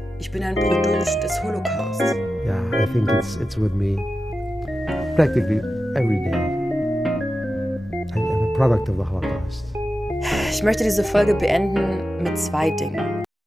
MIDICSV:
0, 0, Header, 1, 4, 480
1, 0, Start_track
1, 0, Key_signature, -4, "minor"
1, 0, Tempo, 361228
1, 933, Time_signature, 4, 2, 24, 8
1, 17601, End_track
2, 0, Start_track
2, 0, Title_t, "Tonewheel organ"
2, 0, Program_c, 0, 16
2, 748, Note_on_c, 0, 65, 64
2, 750, Note_on_c, 0, 56, 73
2, 753, Note_on_c, 0, 63, 66
2, 756, Note_on_c, 0, 67, 77
2, 756, Note_on_c, 0, 72, 86
2, 1371, Note_off_c, 0, 65, 0
2, 1372, Note_off_c, 0, 56, 0
2, 1373, Note_off_c, 0, 63, 0
2, 1375, Note_off_c, 0, 67, 0
2, 1375, Note_off_c, 0, 72, 0
2, 2652, Note_on_c, 0, 61, 75
2, 2654, Note_on_c, 0, 58, 83
2, 2655, Note_on_c, 0, 65, 79
2, 2657, Note_on_c, 0, 67, 76
2, 2666, Note_on_c, 0, 73, 85
2, 2818, Note_off_c, 0, 61, 0
2, 2819, Note_off_c, 0, 58, 0
2, 2820, Note_off_c, 0, 65, 0
2, 2821, Note_off_c, 0, 67, 0
2, 2825, Note_off_c, 0, 73, 0
2, 3614, Note_on_c, 0, 58, 86
2, 3618, Note_on_c, 0, 61, 75
2, 3623, Note_on_c, 0, 64, 81
2, 3626, Note_on_c, 0, 67, 73
2, 3630, Note_on_c, 0, 72, 94
2, 3777, Note_off_c, 0, 58, 0
2, 3779, Note_off_c, 0, 61, 0
2, 3781, Note_off_c, 0, 64, 0
2, 3783, Note_off_c, 0, 67, 0
2, 3785, Note_off_c, 0, 72, 0
2, 4079, Note_on_c, 0, 58, 89
2, 4091, Note_on_c, 0, 61, 67
2, 4095, Note_on_c, 0, 64, 76
2, 4096, Note_on_c, 0, 67, 76
2, 4101, Note_on_c, 0, 73, 79
2, 4249, Note_off_c, 0, 58, 0
2, 4254, Note_off_c, 0, 61, 0
2, 4257, Note_off_c, 0, 64, 0
2, 4257, Note_off_c, 0, 67, 0
2, 4260, Note_off_c, 0, 73, 0
2, 5283, Note_on_c, 0, 68, 66
2, 5747, Note_on_c, 0, 65, 73
2, 5752, Note_off_c, 0, 68, 0
2, 6178, Note_off_c, 0, 65, 0
2, 6216, Note_on_c, 0, 63, 82
2, 6514, Note_off_c, 0, 63, 0
2, 6530, Note_on_c, 0, 63, 72
2, 6961, Note_off_c, 0, 63, 0
2, 6994, Note_on_c, 0, 60, 83
2, 7167, Note_off_c, 0, 60, 0
2, 7178, Note_on_c, 0, 61, 68
2, 7450, Note_off_c, 0, 61, 0
2, 7481, Note_on_c, 0, 59, 75
2, 7917, Note_off_c, 0, 59, 0
2, 7971, Note_on_c, 0, 66, 96
2, 8318, Note_on_c, 0, 64, 68
2, 8328, Note_off_c, 0, 66, 0
2, 8427, Note_off_c, 0, 64, 0
2, 8441, Note_on_c, 0, 65, 105
2, 8916, Note_on_c, 0, 63, 110
2, 8925, Note_off_c, 0, 65, 0
2, 9519, Note_off_c, 0, 63, 0
2, 9577, Note_on_c, 0, 61, 84
2, 9878, Note_on_c, 0, 60, 87
2, 9880, Note_off_c, 0, 61, 0
2, 10318, Note_off_c, 0, 60, 0
2, 10534, Note_on_c, 0, 65, 98
2, 10668, Note_off_c, 0, 65, 0
2, 10852, Note_on_c, 0, 69, 98
2, 11747, Note_off_c, 0, 69, 0
2, 12955, Note_on_c, 0, 68, 86
2, 13422, Note_on_c, 0, 65, 86
2, 13435, Note_off_c, 0, 68, 0
2, 13897, Note_on_c, 0, 63, 84
2, 13909, Note_off_c, 0, 65, 0
2, 14177, Note_off_c, 0, 63, 0
2, 14193, Note_on_c, 0, 63, 96
2, 14673, Note_on_c, 0, 67, 84
2, 14688, Note_off_c, 0, 63, 0
2, 14796, Note_off_c, 0, 67, 0
2, 14815, Note_on_c, 0, 67, 68
2, 14854, Note_off_c, 0, 67, 0
2, 14861, Note_on_c, 0, 68, 86
2, 15139, Note_off_c, 0, 68, 0
2, 15157, Note_on_c, 0, 67, 72
2, 15767, Note_off_c, 0, 67, 0
2, 16766, Note_on_c, 0, 68, 92
2, 17054, Note_off_c, 0, 68, 0
2, 17070, Note_on_c, 0, 68, 96
2, 17120, Note_off_c, 0, 68, 0
2, 17198, Note_on_c, 0, 64, 62
2, 17261, Note_off_c, 0, 64, 0
2, 17268, Note_on_c, 0, 65, 89
2, 17601, Note_off_c, 0, 65, 0
2, 17601, End_track
3, 0, Start_track
3, 0, Title_t, "Hollow-body jazz guitar"
3, 0, Program_c, 1, 26
3, 948, Note_on_c, 1, 72, 77
3, 1244, Note_off_c, 1, 72, 0
3, 1244, Note_on_c, 1, 73, 93
3, 1410, Note_off_c, 1, 73, 0
3, 1423, Note_on_c, 1, 75, 98
3, 1711, Note_off_c, 1, 75, 0
3, 1723, Note_on_c, 1, 77, 82
3, 1906, Note_off_c, 1, 77, 0
3, 1906, Note_on_c, 1, 78, 96
3, 2190, Note_off_c, 1, 78, 0
3, 2195, Note_on_c, 1, 76, 104
3, 2363, Note_off_c, 1, 76, 0
3, 2381, Note_on_c, 1, 72, 96
3, 2661, Note_off_c, 1, 72, 0
3, 2667, Note_on_c, 1, 70, 86
3, 3745, Note_off_c, 1, 70, 0
3, 6478, Note_on_c, 1, 51, 47
3, 6489, Note_on_c, 1, 54, 57
3, 6494, Note_on_c, 1, 61, 65
3, 6498, Note_on_c, 1, 65, 58
3, 6646, Note_off_c, 1, 51, 0
3, 6652, Note_off_c, 1, 54, 0
3, 6654, Note_off_c, 1, 61, 0
3, 6656, Note_off_c, 1, 65, 0
3, 8407, Note_on_c, 1, 53, 56
3, 8411, Note_on_c, 1, 60, 59
3, 8420, Note_on_c, 1, 63, 68
3, 8571, Note_off_c, 1, 53, 0
3, 8573, Note_off_c, 1, 60, 0
3, 8578, Note_off_c, 1, 63, 0
3, 9370, Note_on_c, 1, 53, 54
3, 9376, Note_on_c, 1, 60, 58
3, 9387, Note_on_c, 1, 63, 56
3, 9533, Note_off_c, 1, 53, 0
3, 9537, Note_off_c, 1, 60, 0
3, 9542, Note_off_c, 1, 63, 0
3, 12258, Note_on_c, 1, 51, 53
3, 12271, Note_on_c, 1, 56, 62
3, 12276, Note_on_c, 1, 61, 73
3, 12421, Note_off_c, 1, 51, 0
3, 12427, Note_off_c, 1, 56, 0
3, 12430, Note_off_c, 1, 61, 0
3, 13703, Note_on_c, 1, 51, 57
3, 13716, Note_on_c, 1, 56, 61
3, 13723, Note_on_c, 1, 61, 55
3, 13865, Note_off_c, 1, 51, 0
3, 13872, Note_off_c, 1, 56, 0
3, 13875, Note_off_c, 1, 61, 0
3, 14823, Note_on_c, 1, 53, 55
3, 14840, Note_on_c, 1, 58, 60
3, 14849, Note_on_c, 1, 61, 66
3, 15110, Note_off_c, 1, 53, 0
3, 15119, Note_off_c, 1, 58, 0
3, 15123, Note_off_c, 1, 61, 0
3, 15626, Note_on_c, 1, 52, 58
3, 15631, Note_on_c, 1, 58, 64
3, 15631, Note_on_c, 1, 61, 65
3, 16253, Note_off_c, 1, 52, 0
3, 16255, Note_off_c, 1, 58, 0
3, 16255, Note_off_c, 1, 61, 0
3, 16281, Note_on_c, 1, 53, 54
3, 16285, Note_on_c, 1, 56, 58
3, 16288, Note_on_c, 1, 63, 66
3, 16292, Note_on_c, 1, 67, 68
3, 16561, Note_off_c, 1, 53, 0
3, 16563, Note_off_c, 1, 56, 0
3, 16565, Note_off_c, 1, 63, 0
3, 16567, Note_off_c, 1, 67, 0
3, 17246, Note_on_c, 1, 56, 49
3, 17248, Note_on_c, 1, 53, 53
3, 17258, Note_on_c, 1, 63, 48
3, 17267, Note_on_c, 1, 67, 55
3, 17525, Note_off_c, 1, 56, 0
3, 17526, Note_off_c, 1, 53, 0
3, 17531, Note_off_c, 1, 63, 0
3, 17535, Note_off_c, 1, 67, 0
3, 17601, End_track
4, 0, Start_track
4, 0, Title_t, "Tonewheel organ"
4, 0, Program_c, 2, 16
4, 0, Note_on_c, 2, 30, 82
4, 440, Note_off_c, 2, 30, 0
4, 446, Note_on_c, 2, 34, 84
4, 914, Note_off_c, 2, 34, 0
4, 918, Note_on_c, 2, 41, 94
4, 1389, Note_off_c, 2, 41, 0
4, 1399, Note_on_c, 2, 39, 86
4, 1559, Note_off_c, 2, 39, 0
4, 1559, Note_on_c, 2, 36, 50
4, 1722, Note_on_c, 2, 32, 67
4, 1724, Note_off_c, 2, 36, 0
4, 1873, Note_off_c, 2, 32, 0
4, 1882, Note_on_c, 2, 42, 85
4, 2349, Note_off_c, 2, 42, 0
4, 2366, Note_on_c, 2, 45, 88
4, 2830, Note_off_c, 2, 45, 0
4, 2842, Note_on_c, 2, 43, 84
4, 2997, Note_off_c, 2, 43, 0
4, 3003, Note_on_c, 2, 41, 68
4, 3163, Note_off_c, 2, 41, 0
4, 3171, Note_on_c, 2, 37, 67
4, 3315, Note_off_c, 2, 37, 0
4, 3324, Note_on_c, 2, 46, 89
4, 3787, Note_off_c, 2, 46, 0
4, 3798, Note_on_c, 2, 48, 91
4, 4263, Note_off_c, 2, 48, 0
4, 4279, Note_on_c, 2, 43, 91
4, 4433, Note_off_c, 2, 43, 0
4, 4437, Note_on_c, 2, 40, 68
4, 4586, Note_on_c, 2, 36, 68
4, 4597, Note_off_c, 2, 40, 0
4, 4739, Note_off_c, 2, 36, 0
4, 4755, Note_on_c, 2, 29, 76
4, 5220, Note_off_c, 2, 29, 0
4, 5233, Note_on_c, 2, 31, 74
4, 5699, Note_off_c, 2, 31, 0
4, 5711, Note_on_c, 2, 32, 74
4, 6178, Note_off_c, 2, 32, 0
4, 6195, Note_on_c, 2, 36, 72
4, 6660, Note_off_c, 2, 36, 0
4, 6666, Note_on_c, 2, 39, 72
4, 7135, Note_off_c, 2, 39, 0
4, 7139, Note_on_c, 2, 42, 68
4, 7612, Note_off_c, 2, 42, 0
4, 7616, Note_on_c, 2, 44, 68
4, 8091, Note_off_c, 2, 44, 0
4, 8104, Note_on_c, 2, 48, 72
4, 8575, Note_off_c, 2, 48, 0
4, 8590, Note_on_c, 2, 49, 76
4, 9059, Note_off_c, 2, 49, 0
4, 9067, Note_on_c, 2, 46, 81
4, 9538, Note_off_c, 2, 46, 0
4, 9547, Note_on_c, 2, 44, 66
4, 10018, Note_off_c, 2, 44, 0
4, 10037, Note_on_c, 2, 43, 77
4, 10504, Note_off_c, 2, 43, 0
4, 10508, Note_on_c, 2, 41, 82
4, 10979, Note_off_c, 2, 41, 0
4, 10985, Note_on_c, 2, 39, 82
4, 11458, Note_off_c, 2, 39, 0
4, 11478, Note_on_c, 2, 37, 70
4, 11946, Note_off_c, 2, 37, 0
4, 11959, Note_on_c, 2, 36, 75
4, 12427, Note_off_c, 2, 36, 0
4, 12440, Note_on_c, 2, 34, 79
4, 12908, Note_off_c, 2, 34, 0
4, 12920, Note_on_c, 2, 32, 71
4, 13389, Note_off_c, 2, 32, 0
4, 13409, Note_on_c, 2, 37, 74
4, 13874, Note_off_c, 2, 37, 0
4, 13881, Note_on_c, 2, 36, 82
4, 14351, Note_off_c, 2, 36, 0
4, 14375, Note_on_c, 2, 34, 77
4, 14527, Note_off_c, 2, 34, 0
4, 14535, Note_on_c, 2, 31, 54
4, 14689, Note_on_c, 2, 29, 59
4, 14692, Note_off_c, 2, 31, 0
4, 14837, Note_on_c, 2, 37, 77
4, 14838, Note_off_c, 2, 29, 0
4, 15310, Note_off_c, 2, 37, 0
4, 15326, Note_on_c, 2, 36, 72
4, 15795, Note_off_c, 2, 36, 0
4, 15796, Note_on_c, 2, 40, 86
4, 16270, Note_off_c, 2, 40, 0
4, 16282, Note_on_c, 2, 41, 86
4, 16754, Note_off_c, 2, 41, 0
4, 16766, Note_on_c, 2, 43, 74
4, 17237, Note_off_c, 2, 43, 0
4, 17243, Note_on_c, 2, 44, 65
4, 17601, Note_off_c, 2, 44, 0
4, 17601, End_track
0, 0, End_of_file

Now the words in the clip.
Ich bin ein Produkt des Holocausts. Yeah, I think it's, it's with me practically every day. I'm a product of the Holocaust. Ich möchte diese Folge beenden mit zwei Dingen.